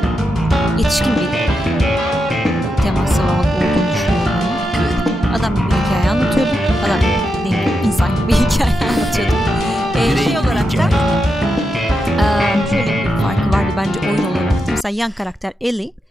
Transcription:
Already playing: F4
0.02 A#1 G2 D3, kick, closed hi-hat, low conga
0.18 G1 A3 A#3, closed hi-hat
0.35 G#1, closed hi-hat, low conga
0.50 A1 C#3 G3 C4 C#4 G4 C5 E5, kick, closed hi-hat
0.68 closed hi-hat, muted conga
0.83 A2 D4, kick, closed hi-hat, high conga
1.00 C2 C#3 G3 C4, closed hi-hat
1.16 muted slap bass stroke, snare, muted conga, high conga
1.32 A2, closed hi-hat
1.47 C#3 G3 C4 C#4 E4 G4 C5 E5, kick, open hi-hat, high conga, low conga
1.64 E2, closed hi-hat
1.74 D4
1.80 A2 G3 C4 C#4 G4 C5 E5, kick, closed hi-hat, muted conga
1.97 A2 E4 G4 C#5, closed hi-hat
2.12 G3 C4, muted slap bass stroke, closed hi-hat, high conga
2.30 A2 C4, snare, closed hi-hat, high conga
2.45 E2, snare, muted conga
2.62 C#3 G3 C4, closed hi-hat, low conga
2.77 F1 A2 C#4 G4 C5 E5, kick, closed hi-hat
2.95 F#1 C#3 G3 C4, closed hi-hat
3.04 D4
3.10 G1 A#2 F3 A3 A#3 C4 F4 A4 D5, kick, closed hi-hat, muted conga
3.28 closed hi-hat
3.43 G2 D4, kick, closed hi-hat, high conga
3.60 D2 A#2 F3 A3, closed hi-hat
3.76 muted slap bass stroke, snare, muted conga, high conga
3.93 G2, closed hi-hat
4.08 A#2 F3 A3 A#3 F4 G4 A4 D5, kick, open hi-hat, high conga, low conga
4.25 A1 F4, closed hi-hat
4.40 F3 A3 A#3 F4 A4 D5, closed hi-hat, muted conga
4.58 G2, closed hi-hat, muted conga
4.73 A#1 F3 A3, closed hi-hat, high conga
4.91 snare, closed hi-hat, high conga
5.06 F3 A3, snare, muted conga
5.23 A#1 G2, kick, closed hi-hat, muted conga, low conga
5.38 F1 F3 A3, closed hi-hat
5.56 F#1, closed hi-hat, low conga
5.70 G1 A#2 F3 A3 A#3 C4 F4 A4 D5, kick, closed hi-hat
5.88 closed hi-hat, muted conga
6.03 G2 D4, kick, closed hi-hat, high conga
6.20 A1 A#2 F3 A3, closed hi-hat
6.37 snare, muted conga, high conga
6.53 G2, closed hi-hat, muted conga
6.68 A#2 F3 A3 A#3 F4 A4 D5, kick, open hi-hat, high conga, low conga
6.85 D2, closed hi-hat
7.01 G2 F3 A3 A#3 F4 A4 D5, kick, closed hi-hat
7.18 G2, closed hi-hat, muted conga
7.24 G4
7.33 F3 A3, muted slap bass stroke, closed hi-hat, high conga
7.51 G2 G4, snare, closed hi-hat, high conga
7.66 F2, snare, muted conga
7.83 A#2 F3 A3, closed hi-hat, muted conga, low conga
7.98 F#1 G2 A#3 F4 A4 D5, kick, closed hi-hat
8.16 A#2 F3 A3, closed hi-hat, low conga
8.31 G1 A#2 F3 A3 A#3 D4 F4 A4 D5, kick, closed hi-hat
8.49 closed hi-hat, muted conga
8.64 G2 F4, kick, closed hi-hat, high conga
8.81 D2 A#2 F3 A3, closed hi-hat
8.96 muted slap bass stroke, snare, high conga
9.13 G2, closed hi-hat, muted conga
9.28 A#2 F3 A3 A#3 F4 A4 D5, kick, open hi-hat, high conga, low conga
9.45 A1 G4, closed hi-hat
9.60 F3 A3 A#3 F4 A4 D5, closed hi-hat
9.78 G2, closed hi-hat
9.94 A#1 F3 A3, closed hi-hat, high conga
10.10 snare, closed hi-hat, high conga
10.26 F3 A3, snare, muted conga
10.43 A#1 G2, kick, closed hi-hat, muted conga, low conga
10.58 G1 F3 A3, closed hi-hat
10.76 G#1, closed hi-hat, low conga
10.91 A1 C#3 G3 C4 C#4 G4 C5 E5, kick, closed hi-hat
11.08 closed hi-hat
11.24 A2 D4, kick, closed hi-hat, high conga
11.41 C2 C#3 G3 C4 E4, closed hi-hat
11.57 muted slap bass stroke, snare, high conga
11.73 A2, closed hi-hat
11.88 C#3 G3 C4 C#4 E4 G4 C5 E5, kick, open hi-hat, high conga, low conga
12.06 E2 C#4, closed hi-hat
12.21 G3 C4 C#4 G4 C5 E5, kick, snare, muted conga, high conga
12.39 A2 E4 G4 C#5, muted conga
12.54 G3 C4, high tom, high conga
12.72 A2, high tom, high conga
12.87 A2, mid tom, muted conga
13.04 A1, muted conga, low conga
13.19 C#3 G3 C4 C#4 G4 C5 E5, floor tom
13.37 C#2 G3 C4, floor tom, low conga
13.52 D2 D3 D4 F4 A4, kick, closed hi-hat
13.70 closed hi-hat
13.85 F3 C4 F4 A4 C5 F5, muted slap bass stroke, closed hi-hat, high conga
14.02 D3 F4 A4 C5, closed hi-hat
14.18 F3 C4, snare, closed hi-hat, muted conga, high conga
14.35 F2 D3 F4 A4 C5 G5, closed hi-hat, muted conga
14.50 F3 C4, kick, open hi-hat, high conga, low conga
14.67 D2 F4 A4 C5 F5, closed hi-hat

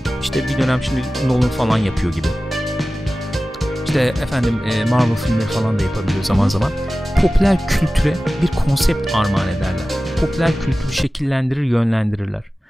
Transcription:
0.04 C2 C3 A#3 D#4 G4 A#4, kick, closed hi-hat
0.09 D5
0.21 closed hi-hat
0.31 C3 A#3 D#4 G4 D5, closed hi-hat
0.48 closed hi-hat
0.61 snare
0.86 C3 A#3 D#4 G4, kick, closed hi-hat
1.03 closed hi-hat
1.13 C3 A#3 D#4 G4 A#4 C5, closed hi-hat
1.17 D#5
1.29 closed hi-hat
1.41 C3 A#3 D#4 G4 A#4, kick, closed hi-hat
1.58 closed hi-hat
1.70 A#1, snare
1.83 C3 A#3 D#4 G4
1.97 G1, kick, closed hi-hat
2.12 closed hi-hat
2.23 G#1 G#3 C4 D#4 G4 A#4 C5, kick, closed hi-hat
2.51 G#3 C4 D#4 G4 D5, closed hi-hat
2.66 closed hi-hat
2.79 snare
2.94 closed hi-hat
3.06 G#3 C4 D#4 G4, kick, closed hi-hat
3.21 closed hi-hat
3.33 G#3 C4 D#4 G4 A#4 C5, kick, closed hi-hat
3.60 G#1 G#3 C4 D#4 G4 A#4, kick, closed hi-hat
3.76 closed hi-hat
3.89 snare
4.04 G#3 C4 D#4 G4
4.16 F1, kick, closed hi-hat
4.32 closed hi-hat
4.43 G1 G3 C4 D#4 G4 A#4 D5, kick, closed hi-hat
4.47 A#4
4.69 G3 C4 D#4 A#4 D5, closed hi-hat
4.86 closed hi-hat
4.99 snare
5.23 G3 C4 D#4 A#4 C5, kick, closed hi-hat
5.40 closed hi-hat
5.50 G3 C4 D#4 G4 A#4, closed hi-hat
5.54 D#4 A#4 D5
5.78 G3 C4 D#4 A#4, kick, closed hi-hat
5.95 closed hi-hat
6.07 F1, snare
6.21 G3 C4 D#4 A#4, closed hi-hat
6.34 G1, kick, open hi-hat
6.51 closed hi-hat
6.61 F1 F3 C4 F4 G#4 C5, kick, closed hi-hat
6.77 closed hi-hat
6.88 F3 C4 F4 G#4 D#5, closed hi-hat
7.05 closed hi-hat
7.15 F5, snare
7.33 closed hi-hat
7.43 F3 C4 F4 G#4, kick, closed hi-hat
7.59 closed hi-hat
7.70 F3 C4 F4 G#4 C5 D5, kick, closed hi-hat
7.86 F1, closed hi-hat
7.97 G#1 F3 C4 F4 G#4 C5, kick, closed hi-hat
8.14 C2, closed hi-hat
8.25 A#1 A#4, snare
8.39 F3 C4 F4 G#4, closed hi-hat
8.53 A#1, kick, closed hi-hat
8.69 closed hi-hat
8.79 C2 C3 G3 A#3 D4 D#4 G4 A#4, kick, closed hi-hat
9.06 C3 G3 A#3 D#4 D5, closed hi-hat
9.24 closed hi-hat
9.37 snare
9.51 closed hi-hat
9.61 C3 G3 A#3 D#4, kick, closed hi-hat
9.78 closed hi-hat
9.88 C3 G3 A#3 D4 D#4 G4 C5, closed hi-hat
9.92 A#4
10.05 snare, closed hi-hat
10.16 C3 G3 A#3 D#4 A#4, kick, closed hi-hat
10.33 closed hi-hat
10.45 A#1, snare
10.59 C3 G3 A#3 D#4
10.72 G1, kick, open hi-hat
10.89 closed hi-hat
10.98 G#2 G3 C4 C5, kick, closed hi-hat

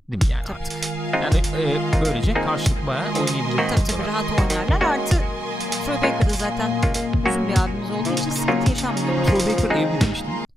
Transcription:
0.21 D#3 G#3 F4 F5, kick, closed hi-hat
0.27 A#4
0.39 G#5
0.70 closed hi-hat
0.83 closed hi-hat
0.94 D#5
1.13 G#3 C4 D#4 F4
1.32 C6, kick, closed hi-hat
1.44 closed hi-hat
1.93 G#3 A#3 C4 D#4 F4, kick, closed hi-hat
2.05 A#3, closed hi-hat
2.23 kick
2.35 A#3 C4 D#4 G#4
2.66 D#3 F#4, kick, closed hi-hat
3.15 F3, closed hi-hat
3.27 closed hi-hat
3.58 D#3 A#3 C4 D#4 F#4
3.77 kick, closed hi-hat
3.89 closed hi-hat
4.38 A#3 C4 D#4 F#4, kick, closed hi-hat
4.50 D#3, closed hi-hat
4.68 D#3, kick
4.81 G#3 A#3 C#4 F#4
5.11 A#2 F#3 A#3 F5, kick, closed hi-hat
5.60 closed hi-hat
5.72 closed hi-hat
6.03 G#3 A#3 C#4 F4
6.21 kick, closed hi-hat
6.29 closed hi-hat
6.33 closed hi-hat
6.39 closed hi-hat
6.83 G#3 A#3 C#4 F4, kick, closed hi-hat
6.94 A#3, closed hi-hat
7.13 kick
7.25 F#3 A#3 C#4 F#4
7.56 C#3 D#4, kick, closed hi-hat
7.75 G#4
8.05 F3, closed hi-hat
8.17 closed hi-hat
8.25 C#4
8.36 closed hi-hat
8.41 A#5
8.48 F#3 A#3 C#4 F4
8.66 kick, closed hi-hat
8.78 closed hi-hat
8.97 closed hi-hat
9.09 F3
9.28 D#3 A#3 C#4 F4, kick, closed hi-hat
9.29 closed hi-hat
9.35 closed hi-hat
9.39 closed hi-hat
9.46 closed hi-hat
9.50 closed hi-hat
9.58 kick, closed hi-hat
9.70 G#3 C4 D#4 G#4
10.00 D#3 G#3 F4 F5, kick, snare, closed hi-hat
10.21 A#4 C6

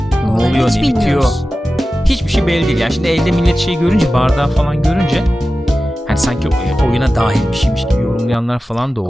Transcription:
Already playing: C4 E4 G4 A4 A5
0.11 F1 G3 G4 G5, kick, closed hi-hat
0.39 E1 F3 F4, closed hi-hat
0.53 F5, snare, closed hi-hat
0.67 A1, snare
0.81 closed hi-hat
0.94 F1 C4 E4 G4 A4 F5, closed hi-hat
1.09 closed hi-hat
1.23 E1 D4 F#4 G4 B4 F#5, kick, closed hi-hat
1.51 D5, closed hi-hat
1.64 E1 B3 B4, closed hi-hat
1.78 A3 A4 E5, snare
1.92 F#1, snare, closed hi-hat
2.06 kick, closed hi-hat
2.20 F#1, snare, closed hi-hat
2.34 D2 G3 C4 F4 F#4 G4 A4 D5, kick, snare
2.41 A#4
2.48 snare
2.62 A#1 F#3 F#4, snare
2.76 snare
2.90 D2, snare
3.04 snare
3.17 G#1 C4 F4 F#4 A#4 D5, snare
3.31 snare
3.45 G1 D4 F4 A#4 A5, kick, crash
3.74 closed hi-hat
3.87 G1 D4 F4 A4 A#4
4.01 C5, snare, closed hi-hat
4.15 A#1
4.29 F3 D4 A4 D5, kick, open hi-hat
4.43 A#1, snare
4.56 A1 F3 D4 A4 D5, kick, closed hi-hat
4.84 F1 F5, kick, closed hi-hat
4.98 F3 D4 F4 A#4 A5, snare
5.12 A#1, snare, closed hi-hat
5.26 kick
5.40 D2, snare, closed hi-hat
5.67 C#2 C#4 E4 G#4 B4 E5, kick, closed hi-hat
5.96 closed hi-hat
6.09 C#2 C#4 E4 G#4 B4
6.23 snare, closed hi-hat
6.37 D#2, snare
6.51 G#3 E4 B4 F#5, kick, open hi-hat
6.65 C#2, snare
6.72 A#5
6.78 F#1 E3 C#4 E4 G#4 A#4 G#5, kick, closed hi-hat
7.07 E1, kick, closed hi-hat
7.20 E3 C#4 E4 G#4 A#4
7.35 A#1, snare, closed hi-hat
7.63 C2 E5, kick, snare, closed hi-hat
7.83 C#5
7.90 B1 C#4 D#4 F#4 G#4 B4, kick, closed hi-hat
8.19 closed hi-hat
8.31 C#4

